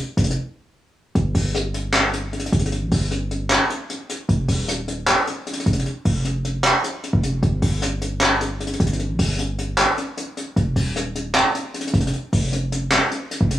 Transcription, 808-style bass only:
0.17 F1
1.15 G1
1.35 G1
2.52 G1
2.82 A#1
2.92 G1
4.29 F1
4.48 D#1
5.66 F1
6.05 F1
7.13 F1
7.43 G1
7.62 G1
8.80 G1
9.09 A#1
9.19 G1
10.56 F1
10.76 D#1
11.94 F1
12.33 F1
13.41 F1

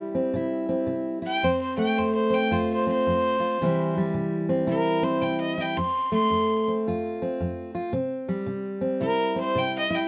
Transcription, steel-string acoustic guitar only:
Already playing: C3 G3 C4 E4
0.15 C4
0.34 C3 E4
0.69 C4
0.87 C3
1.22 E4
1.43 F2 C4
1.77 A3
1.98 F2
2.30 C4
2.51 F2 F4
2.87 C4
3.07 F2
3.40 F4
3.61 C3 E3 G3 C4 E4
3.98 G3
4.14 C3
4.49 C4
4.67 C3 E4
5.03 C4
5.22 C3
5.58 E4
5.77 F2 C4
6.12 A3
6.30 F2
6.68 C4
6.87 F2 F4
7.22 C4
7.40 F2
7.75 F4
7.93 C3 C4
8.29 G3
8.46 C3
8.81 C4
9.01 C3 E4
9.36 C4
9.55 C3
9.90 E4

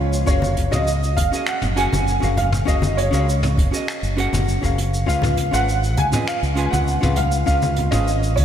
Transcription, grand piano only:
Already playing: C#5
0.27 C#5
0.72 D#5
1.17 F5
1.47 F#5
1.77 G#5
2.38 F5
2.67 D#5
2.97 C#5
5.08 F5
5.54 F#5
5.98 G#5
6.28 F5
6.64 G#5
6.71 F#5
7.17 F5
7.47 F5
7.91 D#5
8.36 C#5

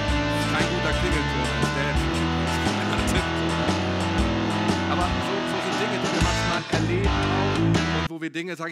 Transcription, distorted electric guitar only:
0.09 D3 A3 D4
0.43 D3 A3 D4
0.61 D3 A3 D4
0.93 D3 A3 D4
1.12 D3 A3 D4
1.44 D3 A3 D4
1.63 D3 A3 D4
1.94 E2 B2 E3
2.13 E2 B2 E3
2.46 E2 B2 E3
2.66 E2 B2 E3
2.98 E2 B2 E3
3.17 E2 B2 E3
3.49 E2 B2 E3
3.68 E2 B2 E3
4.00 E2 B2 E3
4.18 E2 B2 E3
4.51 E2 B2 E3
4.70 E2 B2 E3
5.02 E2 B2 E3
5.20 E2 B2 E3
5.53 E2 B2 E3
5.71 E2 B2 E3
6.05 E2 B2 E3
6.23 A2 E3 A3
6.56 muted distorted electric guitar stroke
6.74 A2 E3
7.06 G2 D3 G3
7.58 A2 E3
7.75 E3 B3 E4

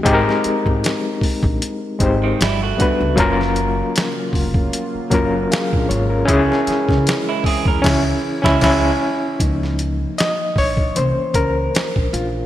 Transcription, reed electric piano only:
0.03 G#3 C4 D#4 G4
0.08 G#4
0.14 A#4
1.99 G#3 C4 D#4 G4
2.03 C5
2.77 G3 B3 D4 F#4
2.82 B4
3.16 F#3 A#3 C#4 F4
3.20 A#4
5.10 F#3 A#3 C#4 F4
5.14 A#4
5.52 G#4 F5
5.89 F4 C#5
6.10 C#4 A#4
6.25 C#4 E4
6.30 G#4
7.82 C#4 E4
8.42 C#4 E4
8.61 C#4 E4
9.40 F3 A#3 D#4
10.18 D#5
10.58 C#5
10.95 E3 A#3 C#4 C5
11.35 A#4
12.13 F4

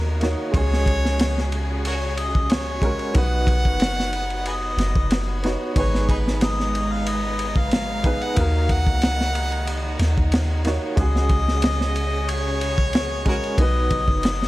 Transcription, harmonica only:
Already playing: A#4
0.56 C#5
1.87 F#4 A#4 C#5
2.19 D#5
2.52 C#5
3.16 F#5
4.47 G#4 B4 D#5
5.78 C#5
6.10 D#4 G#4 B4
6.43 D#5
6.93 F5
7.08 D#5
7.58 F5
8.23 F#5
8.38 F5
8.72 F#5
10.99 D#5
12.30 C#5
13.28 F#4 A#4 C#5
13.60 D#5

